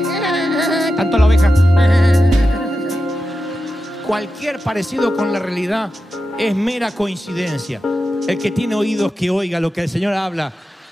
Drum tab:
SH |x--xx--xx--xx--x|x--xx--xx--xx--x|x--xx--xx--xx--x|
SD |------------o---|----------------|----------------|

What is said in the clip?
tanto la oveja, cualquier parecido con la realidad es mera coincidencia. El que tiene oídos que oiga lo que el Señor habla